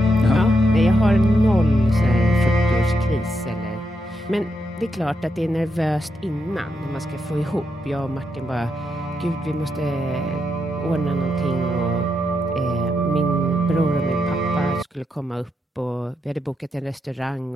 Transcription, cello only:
0, 0, Header, 1, 2, 480
1, 0, Start_track
1, 0, Tempo, 1276596
1, 1205, Time_signature, 4, 2, 24, 8
1, 5575, End_track
2, 0, Start_track
2, 0, Title_t, "Cello"
2, 0, Program_c, 0, 42
2, 0, Note_on_c, 0, 57, 113
2, 720, Note_off_c, 0, 57, 0
2, 722, Note_on_c, 0, 53, 123
2, 1188, Note_off_c, 0, 53, 0
2, 1207, Note_on_c, 0, 53, 95
2, 1911, Note_off_c, 0, 53, 0
2, 2162, Note_on_c, 0, 51, 76
2, 3104, Note_off_c, 0, 51, 0
2, 3104, Note_on_c, 0, 51, 58
2, 3134, Note_on_c, 0, 50, 86
2, 3139, Note_off_c, 0, 51, 0
2, 3607, Note_off_c, 0, 50, 0
2, 3609, Note_on_c, 0, 50, 78
2, 4092, Note_on_c, 0, 53, 91
2, 4098, Note_off_c, 0, 50, 0
2, 4809, Note_off_c, 0, 53, 0
2, 5043, Note_on_c, 0, 53, 105
2, 5575, Note_off_c, 0, 53, 0
2, 5575, End_track
0, 0, End_of_file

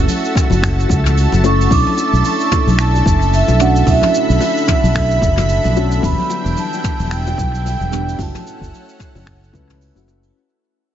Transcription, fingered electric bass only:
0, 0, Header, 1, 2, 480
1, 0, Start_track
1, 0, Key_signature, 2, "minor"
1, 0, Tempo, 540541
1, 1514, Time_signature, 4, 2, 24, 8
1, 9715, End_track
2, 0, Start_track
2, 0, Title_t, "Fingered electric bass"
2, 0, Program_c, 0, 33
2, 446, Note_on_c, 0, 30, 81
2, 751, Note_off_c, 0, 30, 0
2, 795, Note_on_c, 0, 37, 82
2, 1119, Note_off_c, 0, 37, 0
2, 1176, Note_on_c, 0, 30, 78
2, 1476, Note_off_c, 0, 30, 0
2, 1517, Note_on_c, 0, 35, 101
2, 1620, Note_off_c, 0, 35, 0
2, 1892, Note_on_c, 0, 35, 86
2, 1969, Note_off_c, 0, 35, 0
2, 2369, Note_on_c, 0, 35, 85
2, 2673, Note_off_c, 0, 35, 0
2, 2713, Note_on_c, 0, 30, 84
2, 3038, Note_off_c, 0, 30, 0
2, 3095, Note_on_c, 0, 35, 80
2, 3396, Note_off_c, 0, 35, 0
2, 3435, Note_on_c, 0, 35, 102
2, 3539, Note_off_c, 0, 35, 0
2, 3814, Note_on_c, 0, 35, 88
2, 3890, Note_off_c, 0, 35, 0
2, 4294, Note_on_c, 0, 35, 85
2, 4595, Note_off_c, 0, 35, 0
2, 4633, Note_on_c, 0, 30, 86
2, 4958, Note_off_c, 0, 30, 0
2, 5017, Note_on_c, 0, 35, 86
2, 5317, Note_off_c, 0, 35, 0
2, 5354, Note_on_c, 0, 28, 106
2, 5459, Note_off_c, 0, 28, 0
2, 5732, Note_on_c, 0, 28, 89
2, 5809, Note_off_c, 0, 28, 0
2, 6213, Note_on_c, 0, 28, 88
2, 6514, Note_off_c, 0, 28, 0
2, 6550, Note_on_c, 0, 35, 80
2, 6876, Note_off_c, 0, 35, 0
2, 6932, Note_on_c, 0, 28, 83
2, 7234, Note_off_c, 0, 28, 0
2, 7269, Note_on_c, 0, 30, 102
2, 7376, Note_off_c, 0, 30, 0
2, 7646, Note_on_c, 0, 30, 92
2, 7726, Note_off_c, 0, 30, 0
2, 8128, Note_on_c, 0, 30, 88
2, 8432, Note_off_c, 0, 30, 0
2, 8469, Note_on_c, 0, 37, 85
2, 8796, Note_off_c, 0, 37, 0
2, 8843, Note_on_c, 0, 30, 78
2, 9150, Note_off_c, 0, 30, 0
2, 9715, End_track
0, 0, End_of_file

